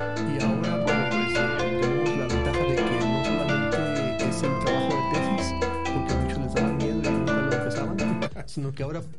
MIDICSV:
0, 0, Header, 1, 7, 480
1, 0, Start_track
1, 0, Tempo, 473934
1, 889, Time_signature, 4, 2, 24, 8
1, 8393, End_track
2, 0, Start_track
2, 0, Title_t, "Violin"
2, 0, Program_c, 0, 40
2, 0, Note_on_c, 0, 69, 80
2, 611, Note_off_c, 0, 69, 0
2, 889, Note_on_c, 0, 77, 110
2, 1112, Note_off_c, 0, 77, 0
2, 1123, Note_on_c, 0, 77, 119
2, 1603, Note_on_c, 0, 72, 98
2, 1619, Note_off_c, 0, 77, 0
2, 1848, Note_on_c, 0, 74, 95
2, 1863, Note_off_c, 0, 72, 0
2, 2329, Note_off_c, 0, 74, 0
2, 2336, Note_on_c, 0, 74, 96
2, 2579, Note_on_c, 0, 72, 105
2, 2594, Note_off_c, 0, 74, 0
2, 2808, Note_off_c, 0, 72, 0
2, 2815, Note_on_c, 0, 74, 105
2, 3051, Note_on_c, 0, 76, 111
2, 3066, Note_off_c, 0, 74, 0
2, 3535, Note_on_c, 0, 77, 100
2, 3550, Note_off_c, 0, 76, 0
2, 3768, Note_off_c, 0, 77, 0
2, 3774, Note_on_c, 0, 76, 95
2, 4451, Note_off_c, 0, 76, 0
2, 8393, End_track
3, 0, Start_track
3, 0, Title_t, "Cuban tres"
3, 0, Program_c, 1, 25
3, 0, Note_on_c, 1, 62, 98
3, 154, Note_off_c, 1, 62, 0
3, 644, Note_on_c, 1, 74, 77
3, 880, Note_off_c, 1, 74, 0
3, 884, Note_on_c, 1, 62, 84
3, 1119, Note_off_c, 1, 62, 0
3, 1124, Note_on_c, 1, 65, 78
3, 1360, Note_off_c, 1, 65, 0
3, 1367, Note_on_c, 1, 62, 84
3, 1601, Note_off_c, 1, 62, 0
3, 1612, Note_on_c, 1, 65, 85
3, 2076, Note_off_c, 1, 65, 0
3, 2088, Note_on_c, 1, 69, 67
3, 2554, Note_off_c, 1, 69, 0
3, 2569, Note_on_c, 1, 65, 77
3, 3035, Note_off_c, 1, 65, 0
3, 3049, Note_on_c, 1, 69, 79
3, 3515, Note_off_c, 1, 69, 0
3, 3530, Note_on_c, 1, 62, 85
3, 3995, Note_off_c, 1, 62, 0
3, 4490, Note_on_c, 1, 72, 78
3, 4722, Note_off_c, 1, 72, 0
3, 4726, Note_on_c, 1, 60, 90
3, 4960, Note_off_c, 1, 60, 0
3, 4967, Note_on_c, 1, 64, 80
3, 5201, Note_off_c, 1, 64, 0
3, 5208, Note_on_c, 1, 60, 79
3, 5441, Note_off_c, 1, 60, 0
3, 5449, Note_on_c, 1, 64, 80
3, 5914, Note_off_c, 1, 64, 0
3, 5929, Note_on_c, 1, 67, 72
3, 6394, Note_off_c, 1, 67, 0
3, 6889, Note_on_c, 1, 69, 78
3, 7353, Note_off_c, 1, 69, 0
3, 7366, Note_on_c, 1, 62, 104
3, 7831, Note_off_c, 1, 62, 0
3, 8325, Note_on_c, 1, 74, 86
3, 8393, Note_off_c, 1, 74, 0
3, 8393, End_track
4, 0, Start_track
4, 0, Title_t, "Nylon-string guitar"
4, 0, Program_c, 2, 24
4, 160, Note_on_c, 2, 64, 49
4, 175, Note_on_c, 2, 62, 44
4, 183, Note_on_c, 2, 57, 36
4, 395, Note_off_c, 2, 64, 0
4, 402, Note_off_c, 2, 62, 0
4, 405, Note_on_c, 2, 50, 64
4, 407, Note_off_c, 2, 57, 0
4, 414, Note_on_c, 2, 53, 79
4, 419, Note_on_c, 2, 57, 78
4, 425, Note_on_c, 2, 62, 72
4, 431, Note_on_c, 2, 64, 69
4, 877, Note_off_c, 2, 50, 0
4, 882, Note_off_c, 2, 53, 0
4, 882, Note_on_c, 2, 47, 74
4, 885, Note_off_c, 2, 57, 0
4, 888, Note_off_c, 2, 62, 0
4, 889, Note_on_c, 2, 50, 73
4, 890, Note_off_c, 2, 64, 0
4, 896, Note_on_c, 2, 57, 81
4, 901, Note_on_c, 2, 59, 78
4, 904, Note_on_c, 2, 65, 84
4, 1110, Note_off_c, 2, 65, 0
4, 1116, Note_off_c, 2, 47, 0
4, 1119, Note_off_c, 2, 50, 0
4, 1122, Note_on_c, 2, 65, 51
4, 1123, Note_off_c, 2, 57, 0
4, 1125, Note_off_c, 2, 59, 0
4, 1137, Note_on_c, 2, 59, 49
4, 1146, Note_on_c, 2, 57, 41
4, 1356, Note_off_c, 2, 65, 0
4, 1364, Note_off_c, 2, 59, 0
4, 1366, Note_on_c, 2, 47, 82
4, 1368, Note_off_c, 2, 57, 0
4, 1373, Note_on_c, 2, 50, 84
4, 1378, Note_on_c, 2, 57, 91
4, 1385, Note_on_c, 2, 59, 87
4, 1391, Note_on_c, 2, 65, 87
4, 1587, Note_off_c, 2, 65, 0
4, 1598, Note_off_c, 2, 47, 0
4, 1599, Note_on_c, 2, 65, 53
4, 1600, Note_off_c, 2, 59, 0
4, 1602, Note_off_c, 2, 50, 0
4, 1604, Note_off_c, 2, 57, 0
4, 1612, Note_on_c, 2, 59, 46
4, 1625, Note_on_c, 2, 57, 37
4, 1835, Note_off_c, 2, 65, 0
4, 1840, Note_off_c, 2, 57, 0
4, 1841, Note_off_c, 2, 59, 0
4, 2081, Note_on_c, 2, 65, 48
4, 2094, Note_on_c, 2, 59, 42
4, 2105, Note_on_c, 2, 57, 41
4, 2316, Note_off_c, 2, 65, 0
4, 2319, Note_on_c, 2, 47, 68
4, 2320, Note_off_c, 2, 57, 0
4, 2322, Note_off_c, 2, 59, 0
4, 2328, Note_on_c, 2, 50, 65
4, 2333, Note_on_c, 2, 57, 81
4, 2339, Note_on_c, 2, 59, 84
4, 2343, Note_on_c, 2, 65, 72
4, 2787, Note_off_c, 2, 50, 0
4, 2795, Note_off_c, 2, 47, 0
4, 2799, Note_off_c, 2, 57, 0
4, 2799, Note_on_c, 2, 50, 84
4, 2803, Note_on_c, 2, 53, 73
4, 2805, Note_off_c, 2, 59, 0
4, 2807, Note_off_c, 2, 65, 0
4, 2811, Note_on_c, 2, 57, 73
4, 2818, Note_on_c, 2, 62, 81
4, 2821, Note_on_c, 2, 64, 91
4, 3032, Note_off_c, 2, 64, 0
4, 3035, Note_off_c, 2, 50, 0
4, 3037, Note_off_c, 2, 53, 0
4, 3041, Note_off_c, 2, 57, 0
4, 3044, Note_off_c, 2, 62, 0
4, 3044, Note_on_c, 2, 64, 50
4, 3055, Note_on_c, 2, 62, 45
4, 3066, Note_on_c, 2, 57, 48
4, 3277, Note_off_c, 2, 64, 0
4, 3279, Note_on_c, 2, 50, 81
4, 3282, Note_off_c, 2, 57, 0
4, 3283, Note_off_c, 2, 62, 0
4, 3290, Note_on_c, 2, 53, 79
4, 3294, Note_on_c, 2, 57, 77
4, 3299, Note_on_c, 2, 62, 76
4, 3305, Note_on_c, 2, 64, 79
4, 3509, Note_off_c, 2, 64, 0
4, 3515, Note_off_c, 2, 50, 0
4, 3520, Note_off_c, 2, 53, 0
4, 3521, Note_on_c, 2, 64, 46
4, 3522, Note_off_c, 2, 57, 0
4, 3523, Note_off_c, 2, 62, 0
4, 3535, Note_on_c, 2, 62, 39
4, 3545, Note_on_c, 2, 57, 43
4, 3755, Note_off_c, 2, 57, 0
4, 3756, Note_off_c, 2, 62, 0
4, 3756, Note_off_c, 2, 64, 0
4, 4000, Note_on_c, 2, 64, 47
4, 4012, Note_on_c, 2, 62, 40
4, 4023, Note_on_c, 2, 57, 34
4, 4235, Note_off_c, 2, 64, 0
4, 4238, Note_on_c, 2, 50, 65
4, 4240, Note_off_c, 2, 57, 0
4, 4241, Note_off_c, 2, 62, 0
4, 4249, Note_on_c, 2, 53, 68
4, 4252, Note_on_c, 2, 57, 80
4, 4259, Note_on_c, 2, 62, 70
4, 4263, Note_on_c, 2, 64, 77
4, 4714, Note_off_c, 2, 50, 0
4, 4715, Note_off_c, 2, 53, 0
4, 4719, Note_on_c, 2, 52, 74
4, 4721, Note_off_c, 2, 57, 0
4, 4724, Note_off_c, 2, 62, 0
4, 4726, Note_off_c, 2, 64, 0
4, 4730, Note_on_c, 2, 55, 72
4, 4737, Note_on_c, 2, 60, 83
4, 4744, Note_on_c, 2, 64, 74
4, 4949, Note_off_c, 2, 64, 0
4, 4954, Note_off_c, 2, 52, 0
4, 4959, Note_off_c, 2, 55, 0
4, 4961, Note_off_c, 2, 60, 0
4, 4961, Note_on_c, 2, 64, 51
4, 4973, Note_on_c, 2, 60, 44
4, 4985, Note_on_c, 2, 55, 42
4, 5195, Note_off_c, 2, 64, 0
4, 5197, Note_off_c, 2, 55, 0
4, 5201, Note_off_c, 2, 60, 0
4, 5201, Note_on_c, 2, 52, 80
4, 5209, Note_on_c, 2, 55, 84
4, 5219, Note_on_c, 2, 60, 79
4, 5225, Note_on_c, 2, 64, 86
4, 5429, Note_off_c, 2, 64, 0
4, 5435, Note_off_c, 2, 52, 0
4, 5439, Note_off_c, 2, 55, 0
4, 5441, Note_off_c, 2, 60, 0
4, 5441, Note_on_c, 2, 64, 48
4, 5453, Note_on_c, 2, 60, 47
4, 5464, Note_on_c, 2, 55, 43
4, 5675, Note_off_c, 2, 64, 0
4, 5678, Note_off_c, 2, 55, 0
4, 5681, Note_off_c, 2, 60, 0
4, 5922, Note_on_c, 2, 64, 47
4, 5934, Note_on_c, 2, 60, 48
4, 5945, Note_on_c, 2, 55, 37
4, 6155, Note_off_c, 2, 64, 0
4, 6161, Note_off_c, 2, 55, 0
4, 6161, Note_off_c, 2, 60, 0
4, 6163, Note_on_c, 2, 52, 69
4, 6173, Note_on_c, 2, 55, 81
4, 6179, Note_on_c, 2, 60, 82
4, 6185, Note_on_c, 2, 64, 79
4, 6635, Note_off_c, 2, 52, 0
4, 6640, Note_off_c, 2, 55, 0
4, 6643, Note_off_c, 2, 60, 0
4, 6644, Note_on_c, 2, 50, 69
4, 6646, Note_off_c, 2, 64, 0
4, 6653, Note_on_c, 2, 53, 70
4, 6656, Note_on_c, 2, 57, 79
4, 6661, Note_on_c, 2, 62, 78
4, 6667, Note_on_c, 2, 64, 75
4, 6876, Note_off_c, 2, 50, 0
4, 6876, Note_off_c, 2, 64, 0
4, 6880, Note_off_c, 2, 53, 0
4, 6882, Note_off_c, 2, 57, 0
4, 6884, Note_off_c, 2, 62, 0
4, 6888, Note_on_c, 2, 64, 45
4, 6902, Note_on_c, 2, 62, 52
4, 6913, Note_on_c, 2, 57, 47
4, 7118, Note_off_c, 2, 64, 0
4, 7125, Note_off_c, 2, 62, 0
4, 7126, Note_off_c, 2, 57, 0
4, 7126, Note_on_c, 2, 50, 78
4, 7133, Note_on_c, 2, 53, 79
4, 7138, Note_on_c, 2, 57, 86
4, 7142, Note_on_c, 2, 62, 83
4, 7147, Note_on_c, 2, 64, 89
4, 7353, Note_off_c, 2, 64, 0
4, 7356, Note_off_c, 2, 50, 0
4, 7360, Note_off_c, 2, 53, 0
4, 7362, Note_off_c, 2, 57, 0
4, 7365, Note_off_c, 2, 62, 0
4, 7365, Note_on_c, 2, 64, 51
4, 7379, Note_on_c, 2, 62, 40
4, 7388, Note_on_c, 2, 57, 42
4, 7596, Note_off_c, 2, 64, 0
4, 7603, Note_off_c, 2, 62, 0
4, 7607, Note_off_c, 2, 57, 0
4, 7851, Note_on_c, 2, 64, 47
4, 7864, Note_on_c, 2, 62, 42
4, 7875, Note_on_c, 2, 57, 34
4, 8079, Note_off_c, 2, 64, 0
4, 8084, Note_on_c, 2, 50, 72
4, 8085, Note_off_c, 2, 57, 0
4, 8085, Note_off_c, 2, 62, 0
4, 8093, Note_on_c, 2, 53, 71
4, 8097, Note_on_c, 2, 57, 78
4, 8105, Note_on_c, 2, 62, 83
4, 8109, Note_on_c, 2, 64, 74
4, 8393, Note_off_c, 2, 50, 0
4, 8393, Note_off_c, 2, 53, 0
4, 8393, Note_off_c, 2, 57, 0
4, 8393, Note_off_c, 2, 62, 0
4, 8393, Note_off_c, 2, 64, 0
4, 8393, End_track
5, 0, Start_track
5, 0, Title_t, "Upright bass"
5, 0, Program_c, 3, 32
5, 0, Note_on_c, 3, 33, 95
5, 368, Note_off_c, 3, 33, 0
5, 411, Note_on_c, 3, 35, 93
5, 1546, Note_off_c, 3, 35, 0
5, 1607, Note_on_c, 3, 47, 85
5, 2288, Note_off_c, 3, 47, 0
5, 2327, Note_on_c, 3, 38, 97
5, 3464, Note_off_c, 3, 38, 0
5, 3529, Note_on_c, 3, 33, 86
5, 4208, Note_off_c, 3, 33, 0
5, 4247, Note_on_c, 3, 33, 91
5, 5383, Note_off_c, 3, 33, 0
5, 5450, Note_on_c, 3, 40, 94
5, 6128, Note_off_c, 3, 40, 0
5, 6168, Note_on_c, 3, 38, 102
5, 7302, Note_off_c, 3, 38, 0
5, 7368, Note_on_c, 3, 33, 90
5, 8046, Note_off_c, 3, 33, 0
5, 8085, Note_on_c, 3, 35, 95
5, 8393, Note_off_c, 3, 35, 0
5, 8393, End_track
6, 0, Start_track
6, 0, Title_t, "Muted nylon-string guitar strokes"
6, 1845, Note_on_c, 9, 29, 67
6, 1946, Note_off_c, 9, 29, 0
6, 3759, Note_on_c, 9, 29, 64
6, 3860, Note_off_c, 9, 29, 0
6, 5684, Note_on_c, 9, 29, 65
6, 5785, Note_off_c, 9, 29, 0
6, 7615, Note_on_c, 9, 29, 61
6, 7716, Note_off_c, 9, 29, 0
6, 8393, End_track
7, 0, Start_track
7, 0, Title_t, "Drums"
7, 164, Note_on_c, 9, 70, 68
7, 168, Note_on_c, 9, 56, 71
7, 265, Note_off_c, 9, 70, 0
7, 269, Note_off_c, 9, 56, 0
7, 403, Note_on_c, 9, 70, 85
7, 406, Note_on_c, 9, 75, 70
7, 415, Note_on_c, 9, 56, 64
7, 505, Note_off_c, 9, 70, 0
7, 508, Note_off_c, 9, 75, 0
7, 516, Note_off_c, 9, 56, 0
7, 646, Note_on_c, 9, 70, 28
7, 652, Note_on_c, 9, 56, 76
7, 747, Note_off_c, 9, 70, 0
7, 754, Note_off_c, 9, 56, 0
7, 886, Note_on_c, 9, 70, 75
7, 892, Note_on_c, 9, 56, 105
7, 987, Note_off_c, 9, 70, 0
7, 994, Note_off_c, 9, 56, 0
7, 1127, Note_on_c, 9, 70, 59
7, 1228, Note_off_c, 9, 70, 0
7, 1366, Note_on_c, 9, 70, 65
7, 1367, Note_on_c, 9, 75, 65
7, 1371, Note_on_c, 9, 56, 75
7, 1467, Note_off_c, 9, 70, 0
7, 1468, Note_off_c, 9, 75, 0
7, 1473, Note_off_c, 9, 56, 0
7, 1605, Note_on_c, 9, 70, 33
7, 1706, Note_off_c, 9, 70, 0
7, 1845, Note_on_c, 9, 70, 68
7, 1847, Note_on_c, 9, 56, 101
7, 1946, Note_off_c, 9, 70, 0
7, 1949, Note_off_c, 9, 56, 0
7, 2084, Note_on_c, 9, 70, 60
7, 2084, Note_on_c, 9, 75, 69
7, 2186, Note_off_c, 9, 70, 0
7, 2186, Note_off_c, 9, 75, 0
7, 2323, Note_on_c, 9, 70, 80
7, 2332, Note_on_c, 9, 56, 75
7, 2424, Note_off_c, 9, 70, 0
7, 2434, Note_off_c, 9, 56, 0
7, 2565, Note_on_c, 9, 70, 28
7, 2666, Note_off_c, 9, 70, 0
7, 2803, Note_on_c, 9, 70, 85
7, 2811, Note_on_c, 9, 56, 103
7, 2811, Note_on_c, 9, 75, 60
7, 2904, Note_off_c, 9, 70, 0
7, 2912, Note_off_c, 9, 56, 0
7, 2912, Note_off_c, 9, 75, 0
7, 3043, Note_on_c, 9, 70, 63
7, 3144, Note_off_c, 9, 70, 0
7, 3280, Note_on_c, 9, 70, 73
7, 3291, Note_on_c, 9, 75, 69
7, 3294, Note_on_c, 9, 56, 73
7, 3382, Note_off_c, 9, 70, 0
7, 3392, Note_off_c, 9, 75, 0
7, 3396, Note_off_c, 9, 56, 0
7, 3528, Note_on_c, 9, 70, 32
7, 3629, Note_off_c, 9, 70, 0
7, 3762, Note_on_c, 9, 70, 71
7, 3773, Note_on_c, 9, 56, 114
7, 3864, Note_off_c, 9, 70, 0
7, 3874, Note_off_c, 9, 56, 0
7, 4005, Note_on_c, 9, 70, 70
7, 4014, Note_on_c, 9, 56, 69
7, 4107, Note_off_c, 9, 70, 0
7, 4116, Note_off_c, 9, 56, 0
7, 4245, Note_on_c, 9, 70, 87
7, 4248, Note_on_c, 9, 75, 68
7, 4256, Note_on_c, 9, 56, 73
7, 4346, Note_off_c, 9, 70, 0
7, 4349, Note_off_c, 9, 75, 0
7, 4358, Note_off_c, 9, 56, 0
7, 4488, Note_on_c, 9, 70, 31
7, 4492, Note_on_c, 9, 56, 68
7, 4589, Note_off_c, 9, 70, 0
7, 4593, Note_off_c, 9, 56, 0
7, 4724, Note_on_c, 9, 70, 74
7, 4731, Note_on_c, 9, 56, 105
7, 4825, Note_off_c, 9, 70, 0
7, 4832, Note_off_c, 9, 56, 0
7, 4963, Note_on_c, 9, 70, 57
7, 5064, Note_off_c, 9, 70, 0
7, 5203, Note_on_c, 9, 70, 69
7, 5209, Note_on_c, 9, 75, 72
7, 5212, Note_on_c, 9, 56, 77
7, 5305, Note_off_c, 9, 70, 0
7, 5310, Note_off_c, 9, 75, 0
7, 5313, Note_off_c, 9, 56, 0
7, 5447, Note_on_c, 9, 70, 32
7, 5549, Note_off_c, 9, 70, 0
7, 5685, Note_on_c, 9, 70, 73
7, 5690, Note_on_c, 9, 56, 115
7, 5786, Note_off_c, 9, 70, 0
7, 5791, Note_off_c, 9, 56, 0
7, 5926, Note_on_c, 9, 70, 64
7, 5930, Note_on_c, 9, 75, 68
7, 6028, Note_off_c, 9, 70, 0
7, 6031, Note_off_c, 9, 75, 0
7, 6165, Note_on_c, 9, 70, 81
7, 6167, Note_on_c, 9, 56, 72
7, 6267, Note_off_c, 9, 70, 0
7, 6268, Note_off_c, 9, 56, 0
7, 6405, Note_on_c, 9, 70, 32
7, 6507, Note_off_c, 9, 70, 0
7, 6648, Note_on_c, 9, 56, 120
7, 6648, Note_on_c, 9, 70, 86
7, 6652, Note_on_c, 9, 75, 69
7, 6749, Note_off_c, 9, 56, 0
7, 6750, Note_off_c, 9, 70, 0
7, 6753, Note_off_c, 9, 75, 0
7, 6887, Note_on_c, 9, 70, 60
7, 6989, Note_off_c, 9, 70, 0
7, 7130, Note_on_c, 9, 56, 78
7, 7130, Note_on_c, 9, 70, 77
7, 7132, Note_on_c, 9, 75, 76
7, 7232, Note_off_c, 9, 56, 0
7, 7232, Note_off_c, 9, 70, 0
7, 7233, Note_off_c, 9, 75, 0
7, 7368, Note_on_c, 9, 70, 33
7, 7470, Note_off_c, 9, 70, 0
7, 7609, Note_on_c, 9, 70, 72
7, 7612, Note_on_c, 9, 56, 114
7, 7711, Note_off_c, 9, 70, 0
7, 7713, Note_off_c, 9, 56, 0
7, 7848, Note_on_c, 9, 56, 71
7, 7852, Note_on_c, 9, 70, 65
7, 7949, Note_off_c, 9, 56, 0
7, 7953, Note_off_c, 9, 70, 0
7, 8086, Note_on_c, 9, 56, 70
7, 8091, Note_on_c, 9, 70, 82
7, 8091, Note_on_c, 9, 75, 72
7, 8187, Note_off_c, 9, 56, 0
7, 8192, Note_off_c, 9, 70, 0
7, 8192, Note_off_c, 9, 75, 0
7, 8329, Note_on_c, 9, 56, 73
7, 8330, Note_on_c, 9, 70, 32
7, 8393, Note_off_c, 9, 56, 0
7, 8393, Note_off_c, 9, 70, 0
7, 8393, End_track
0, 0, End_of_file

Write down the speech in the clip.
y ahora, bueno, pues eh, tenemos la ventaja de que no solamente es el trabajo de tesis, porque a muchos les daba miedo y nunca lo empezaban, sino que ahora